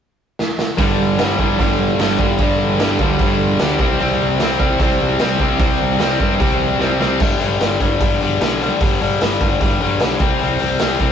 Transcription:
0.39 snare
0.59 snare
0.78 G1 G2 D3 G3, kick, open hi-hat
1.00 G1
1.18 G1 G2 D3 G3, snare, open hi-hat
1.38 G1 G2 D3 G3, kick
1.59 G1 G2 D3 G3, kick, open hi-hat
1.79 G1
1.99 G1 G2 D3 G3, snare, open hi-hat
2.19 G1 G2 D3 G3, kick
2.38 G1 G2 D3 G3, kick, open hi-hat
2.60 G1
2.79 G1 G2 D3 G3, snare, open hi-hat
2.99 D2 G2 D3 G3, kick
3.19 G1 G2 D3 G3, kick, open hi-hat
3.59 D2 G2 D3 G3, snare, open hi-hat
3.79 C2 C3 G3 C4, kick
3.99 C2 C3 G3 C4, open hi-hat
4.22 C2
4.39 C2 C3 G3 C4, snare, open hi-hat
4.58 C2 C3 G3 C4, kick
4.79 C2 C3 G3 C4, kick, open hi-hat
5.01 C2
5.19 C2 C3 G3 C4, snare, open hi-hat
5.40 C2 C3 G3 C4, kick
5.59 C2 C3 G3 C4, kick, open hi-hat
5.81 C2
5.99 C2 C3 G3 C4, snare, open hi-hat
6.20 G2 C3 G3 C4, kick
6.39 C2 C3 G3 C4, kick, open hi-hat
6.79 C2 C3 G3 C4, snare
6.99 C2 C3 G3 C4, snare
7.20 G1 G2 D3 G3, kick, crash
7.39 G1 G2 D3 G3, open hi-hat
7.59 G1 G2 D3 G3, snare, open hi-hat
7.80 G1 G2 D3 G3, kick, open hi-hat
7.99 G1 G2 D3 G3, kick, open hi-hat
8.20 G1 G2 D3 G3, open hi-hat
8.40 B1 G2 D3 G3, snare, open hi-hat
8.61 G2 D3 G3, open hi-hat
8.81 G1 G2 D3 G3, kick, open hi-hat
9.01 G1 G2 D3 G3, open hi-hat
9.21 G1 G2 D3 G3, snare, open hi-hat
9.41 G1 G2 D3 G3, kick, open hi-hat
9.60 G1 G2 D3 G3, kick, open hi-hat
9.80 G1 G2 D3 G3, open hi-hat
10.00 B1 G2 D3 G3, snare, open hi-hat
10.19 C2 C3 G3 C4, kick, open hi-hat
10.39 C2 C3 G3 C4, open hi-hat
10.59 C2 C3 G3 C4, open hi-hat
10.79 C2 C3 G3 C4, snare, open hi-hat
10.99 C2 C3 G3 C4, kick, open hi-hat

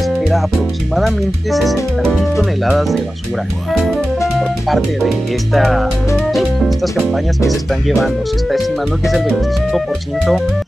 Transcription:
Already playing: C4 C5
0.00 F2
0.15 ride
0.25 F#2, ride
0.52 E2 A3 C4 E4 F#4 C5, hi-hat pedal, ride
0.69 ride
0.79 B1, ride
0.95 kick
1.06 D2, hi-hat pedal, ride
1.22 ride
1.33 E2, ride
1.50 D4 D5
1.59 C2 G3 B3 D4 E4 B4, hi-hat pedal, ride
1.76 C4, muted upright bass stroke, snare, ride
1.80 C5
1.88 D2 B3, ride
1.93 B4
2.03 G3 B3 D4 E4 B4 D5, kick, ride
2.14 E2, hi-hat pedal
2.25 snare
2.32 snare, ride
2.41 G2, ride
2.68 F2, hi-hat pedal, ride
2.85 E3 A#3 C4 D4 A4, ride
2.95 E2, ride
3.23 G2, hi-hat pedal, ride
3.49 F2, ride
3.67 E4 E5
3.75 E2 F3 A3 C4 E4 A4, hi-hat pedal, ride
3.92 D4 D5, muted upright bass stroke, ride
4.02 D2 C4, ride
4.07 C5
4.17 F4 F5, snare
4.29 C2, hi-hat pedal, ride
4.46 ride
4.55 A#1, snare, ride
4.73 G#3 C4 C#4 F4 A#4, kick
4.83 G#1, hi-hat pedal, ride
4.99 G3 C#4 D#4 F4 A#4, ride
5.09 A#1, ride
5.27 ride
5.37 A1, hi-hat pedal, ride
5.51 D#4 D#5, ride
5.63 G#1 C4, ride
5.68 C5
5.90 G1, hi-hat pedal, ride
6.07 D4 D5, snare
6.17 A#1 D#4 D#5, ride
6.34 C4 C5, snare
6.44 C2, hi-hat pedal, ride
6.60 A3 C4 D4 F4 C5
6.71 D2, ride
6.87 snare
6.97 F2 A3 C4 D4 F4 C5, hi-hat pedal, ride
7.24 C#2
7.39 G#3 C#4 D#4 F4 B4, snare
7.52 D#2, snare, hi-hat pedal
7.68 kick, crash
7.78 C2
7.94 A3 D4 E4 B4 C5, snare, ride
8.06 B1, hi-hat pedal
8.24 A4
8.32 A1, ride
8.37 B4
8.48 C5, muted upright bass stroke
8.59 G1, hi-hat pedal, ride
8.76 A4, ride
8.86 F#1, ride
9.03 E5, snare
9.12 A1, hi-hat pedal, ride
9.29 A3 D#4 G4 B4 C5, ride
9.39 B1 D5
9.56 D#5, kick, ride
9.67 D2, hi-hat pedal
9.83 D5, muted upright bass stroke
9.94 E2, ride
10.13 E5
10.20 F2, hi-hat pedal, ride
10.38 C5, ride
10.48 G2, ride
10.52 D5

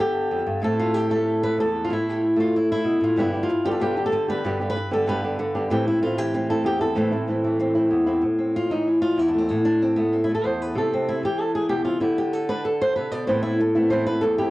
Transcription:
Already playing: G2 D3 B3 D4
0.00 G4
0.31 F2
0.46 G2
0.62 A2 A3 C4 A4
0.79 F4
0.94 G4
1.10 A3 A4
1.43 B4
1.58 E2 A4
1.85 F4
1.90 A2 E4
2.09 G4
2.36 A3
2.40 F4
2.56 E4
2.72 E4
2.84 B2
3.01 A2 F4
3.16 G2 B2 D3 G3 B3 E4 G4
3.33 D3 G3 B3 G4
3.43 F4
3.49 muted nylon-string guitar stroke
3.65 D3 G3 B3 G4
3.71 A4
3.80 G2 B2 D3 G3 B3 G4
3.97 D3 G3 B3 D4 G4
4.06 A4
4.12 D3, muted nylon-string guitar stroke
4.28 D3 G3 B3 G4 B4
4.44 G2 B2 D3 G3 B3 G4
4.60 D3 G3 B3 G4
4.70 B4
4.76 muted nylon-string guitar stroke
4.91 D3 G3 B3 G4 A4
5.06 G2 B2 D3 G3 B3 G4 B4
5.23 D3 G3 B3 D4 G4
5.39 D3, muted nylon-string guitar stroke
5.55 D3 G3 B3 D4 G4
5.70 A2 E3 A3 C4 E4 G4
5.86 A3 C4 E4
6.02 E3 A3 C4 E4 F4
6.18 E3 G4
6.34 C4, muted nylon-string guitar stroke
6.50 A3 C4 E4 A4
6.64 E2 G4
6.81 A3 C4 E4 A4
6.95 A2 E3 A3 C4 E4
7.12 A3 C4 E4
7.28 E3 A3 C4 E4
7.44 E3
7.59 C4, muted nylon-string guitar stroke
7.75 A3 C4 E4
7.91 E2
8.06 A3 C4 E4
8.22 A2
8.38 C4
8.56 F4
8.70 E3 D#4
8.87 E4
9.02 F4
9.18 E2 E4
9.28 D4
9.34 A3 C4
9.49 A2 B3
9.65 D4
9.82 C4
9.96 A3 B3
10.13 C4
10.24 E4
10.29 A3
10.35 A4
10.44 E2 C5
10.62 B4
10.75 C3 A4
10.93 C4
11.08 E4
11.23 E3 G4
11.40 A4
11.55 G#4
11.69 B2 G4
11.85 C3 F4
12.00 D3 E4
12.18 G4
12.33 A4
12.49 D4 B4
12.65 A4
12.82 C5
12.96 C3 B4
13.11 B2 D5
13.27 A2 E3 B3 C4 E4 C5
13.43 B3 C4 E4
13.60 A4, muted nylon-string guitar stroke
13.75 A3 B3 C4 E4
13.90 A2 E3 B3 C4 E4 C5
14.07 B3 C4 E4 B4
14.21 E2 A4, muted nylon-string guitar stroke
14.38 B3 C4 E4 G4

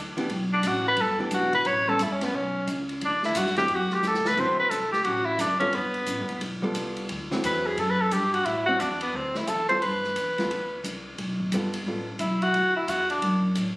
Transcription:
Already playing: D2
0.17 E3 B3 D4 G4, ride
0.29 B1, kick, ride
0.53 D4
0.63 A1, kick, hi-hat pedal, ride
0.67 F#4
0.88 B4
0.97 G1, kick, ride
1.01 A4
1.19 E3 B3 D4 G4
1.31 E1 F#4, kick, hi-hat pedal, ride
1.53 B4, kick, ride
1.65 A1 C#5, kick, ride
1.88 G3 B3 C#4 A4
1.99 G1 E4, kick, hi-hat pedal, ride
2.12 C#4
2.21 G3 B3 C#4, snare, ride
2.34 B1 C#4, kick
2.67 C#2, kick, hi-hat pedal, ride
2.89 ride
3.01 D2 D4, kick, ride
3.23 E4, snare
3.35 G2 F#4, kick, hi-hat pedal, ride
3.47 snare
3.56 D3 F#3 C4 E4 G4, snare, ride
3.68 F#2, kick, ride
3.75 F#4
3.90 G4, snare
4.03 E2, snare, hi-hat pedal
4.08 A4
4.14 snare
4.25 B4, snare
4.37 D2 D3 F#3 C4 E4 C5, kick, crash
4.59 B4
4.70 C2 A4, kick, hi-hat pedal, ride
4.92 G4, snare
5.04 A1 F#4, kick, ride
5.25 E4
5.38 F#1 D4, kick, snare, hi-hat pedal, ride
5.59 G3 B3 C#4 F4 A4, kick, ride
5.73 G1 B3, kick, ride
5.94 ride
6.06 A1, kick, hi-hat pedal, ride
6.19 G1
6.29 F1, ride
6.41 B1, kick, ride
6.62 G3 B3 F4 A4
6.75 C2, kick, hi-hat pedal, ride
6.97 ride
7.09 D2, kick, ride
7.31 D3 F#3 C4 E4, snare
7.43 E2 B4, kick, hi-hat pedal, ride
7.66 G#4
7.77 F#2 A4, kick, ride
7.90 B4
8.01 A4
8.11 G2 G4, kick, hi-hat pedal, ride
8.34 F#4, ride
8.45 A2 E4, kick, ride
8.66 G3 C4 F#4
8.70 E4
8.80 E2 D4, kick, hi-hat pedal, ride
9.01 B3, ride
9.13 D2 C4, kick
9.35 E4, snare
9.47 E2 A4, kick, hi-hat pedal, ride
9.69 G3 B3 F4 A4 C5, ride
9.82 G2 B4, kick, ride
10.04 snare
10.16 E2, kick, hi-hat pedal, ride
10.38 G3 B3 F4 A4, snare, ride
10.50 D2, kick, ride
10.84 C2, kick, hi-hat pedal, ride
11.18 B1, kick, ride
11.40 kick
11.52 G1 G3 B3 F4 A4, kick, hi-hat pedal, ride
11.74 ride
11.86 A1 G3 B3 F4 A4, kick
12.19 B1 E4, kick, hi-hat pedal, ride
12.42 F#4, ride
12.54 D2, kick, ride
12.76 E4
12.88 E2 F#4, kick, hi-hat pedal, ride
13.10 D4, ride
13.22 F#2, kick, ride
13.55 A2, kick, hi-hat pedal, ride

